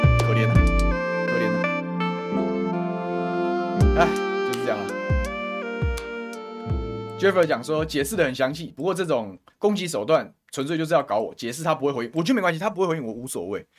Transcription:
Already playing: A#3 C4 D4 F4 G4 A4 D5 A5 D6
0.03 A#2, kick
0.19 snare, closed hi-hat
0.51 F3 C4 C5, kick, closed hi-hat
0.55 G1 D4 E4 D5
0.61 A4
0.67 closed hi-hat
0.79 closed hi-hat
0.91 C5
1.28 C5
1.64 D5
2.00 A4
2.32 G3 C4
2.37 F4 E5
2.42 G#4
2.48 A4
2.73 F4
3.76 G3 A3 G4 D5
3.80 A#3 D4 F4 G4 F5, kick, closed hi-hat
3.85 A#3 G4
4.16 closed hi-hat
4.53 finger snap, closed hi-hat
4.89 C5, closed hi-hat
5.10 kick
5.25 D5, closed hi-hat
5.63 A#4
5.82 kick
5.97 finger snap, closed hi-hat
6.33 A4, closed hi-hat
6.66 A2 G3 C4
6.70 F3 A3 E4 F4 C5 E5, kick
6.75 G#4
6.82 A4
7.43 finger snap
7.78 kick
7.99 kick
8.14 kick
8.50 kick
8.85 A2 G3 C4 E4 F4, finger snap
8.90 G4
8.96 A4
9.08 kick

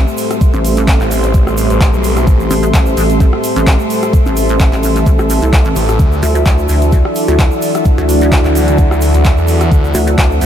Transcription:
Already playing: A3 G4 A4 C5 E5 C6
0.08 shaker
0.17 open hi-hat, shaker
0.31 cross-stick, closed hi-hat, shaker
0.41 kick, closed hi-hat, shaker
0.54 A1, shaker
0.65 open hi-hat, shaker
0.77 closed hi-hat, shaker
0.88 kick, clap, closed hi-hat, shaker
1.00 A1, clap, shaker
1.11 open hi-hat, shaker
1.23 closed hi-hat, shaker
1.34 kick, closed hi-hat, shaker
1.47 A1, cross-stick, shaker
1.57 open hi-hat, shaker
1.70 A1, closed hi-hat, shaker
1.81 kick, clap, closed hi-hat, shaker
1.94 B1, shaker
2.04 open hi-hat, shaker
2.17 cross-stick, closed hi-hat, shaker
2.27 A1, kick, closed hi-hat, shaker
2.40 shaker
2.51 A1, open hi-hat, shaker
2.63 closed hi-hat, shaker
2.74 A1, kick, clap, closed hi-hat, shaker
2.86 shaker
2.97 A1, open hi-hat, shaker
3.10 closed hi-hat, shaker
3.20 kick, closed hi-hat, shaker
3.33 cross-stick
3.44 open hi-hat, shaker
3.56 A1, closed hi-hat, shaker
3.67 kick, clap, closed hi-hat, shaker
3.80 shaker
3.90 open hi-hat, shaker
4.03 cross-stick, closed hi-hat, shaker
4.13 kick, closed hi-hat, shaker
4.26 A1, shaker
4.37 open hi-hat, shaker
4.49 closed hi-hat, shaker
4.60 kick, clap, closed hi-hat, shaker
4.73 A1, clap, shaker
4.83 open hi-hat, shaker
4.96 closed hi-hat, shaker
5.06 A1, kick, closed hi-hat, shaker
5.19 cross-stick, shaker
5.30 open hi-hat, shaker
5.42 C2, closed hi-hat, shaker
5.53 kick, clap, closed hi-hat, shaker
5.64 A1, shaker
5.76 A1, open hi-hat, shaker
5.89 cross-stick, closed hi-hat, shaker
5.99 D2 D4 E4 F#4 D5, kick, closed hi-hat, shaker
6.12 shaker
6.23 D2, open hi-hat, shaker
6.35 closed hi-hat, shaker
6.46 D2, kick, clap, closed hi-hat, shaker
6.54 F#5
6.58 shaker
6.68 D2, open hi-hat, shaker
6.82 closed hi-hat, shaker
6.92 kick, closed hi-hat, shaker
7.05 cross-stick
7.15 open hi-hat, shaker
7.28 D2, closed hi-hat, shaker
7.39 kick, clap, closed hi-hat, shaker
7.51 shaker
7.62 open hi-hat, shaker
7.75 cross-stick, closed hi-hat, shaker
7.85 kick, closed hi-hat, shaker
7.98 D2, shaker
8.09 open hi-hat, shaker
8.21 closed hi-hat, shaker
8.32 kick, clap, closed hi-hat, shaker
8.44 D2, clap, shaker
8.55 open hi-hat, shaker
8.68 closed hi-hat, shaker
8.78 kick, closed hi-hat, shaker
8.91 D2, cross-stick, shaker
9.01 open hi-hat, shaker
9.14 D2, closed hi-hat, shaker
9.24 kick, clap, closed hi-hat, shaker
9.37 E2, shaker
9.48 open hi-hat, shaker
9.61 cross-stick, closed hi-hat, shaker
9.71 D2 C5, kick, closed hi-hat, shaker
9.84 shaker
9.94 D2, open hi-hat, shaker
10.07 closed hi-hat, shaker
10.18 D2, kick, clap, closed hi-hat, shaker
10.31 shaker
10.41 D2, open hi-hat, shaker

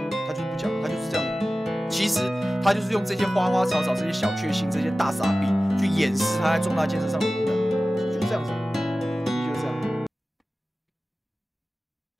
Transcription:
Already playing: G#3 E4 B4
0.11 C3 C5
0.38 E3
0.64 A3
0.89 E4
1.14 E3 E5
1.40 A3
1.66 E3
1.91 E4
2.16 B2 D#5
2.42 F#3
2.68 B3
2.94 F#4
3.19 F#3 B4
3.46 B3
3.71 F#3 D#5
3.98 F#4
4.23 A2 F#5
4.49 F#3
4.74 B3
4.99 F#4
5.23 G2 E5
5.48 G3
5.70 B3
5.96 G4
6.20 A2 C5
6.45 F#3
6.70 C4
6.95 F#4
7.20 A3 A4
7.47 F#3
7.71 C4
7.97 F#4
8.22 A#2 F#4
8.48 E3
8.74 C#4 E4
9.01 E3
9.26 B2 F#4
9.54 D#3
9.82 A3

